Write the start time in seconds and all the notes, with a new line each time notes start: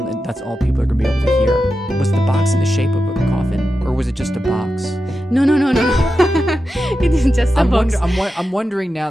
Already playing: D4 E4
0.00 B3
0.36 G4
0.61 C2 C3
1.01 G4 D5
1.26 C4 C5
1.47 B4
1.64 G2
1.71 A4
1.88 G2 G3 G4
2.13 E4
2.34 E4
2.53 C4
3.16 B1 B2 D#3
3.20 D4
3.58 D4
3.81 D#3
4.19 F#2 D4
4.44 F#2 B2 F#4
4.84 D4
5.08 D#3
5.47 F#4
5.72 E2 G4 B4
5.98 E4 A4
6.19 G4
6.36 G3
6.75 B1 B4
7.00 B1 E2 G4
7.39 D4
7.64 G3
8.03 G4